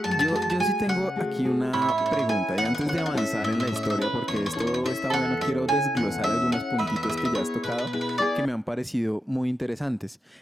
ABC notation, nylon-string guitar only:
X:1
M:6/8
L:1/8
Q:3/8=71
K:A
V:1 name="Nylon-string guitar"
[F,,A,FG] [A,FG] [A,FG] C, [A,FG] [A,FG] | A,, [CEA] [CEA] E,, [CEA] [CEA] | A,, [CEA] [CEA] E,, [CEA] [CEA] | E,, [CEA] [CEA] E,, [CEA] [CEA] |
E,, [B,EG] [B,EG] B,, [B,EG] [B,EG] |]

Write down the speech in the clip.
Yo, yo sí tengo aquí una pregunta y antes de avanzar en la historia, porque esto está bueno, quiero desglosar algunos puntitos que ya has tocado que me han parecido muy interesantes.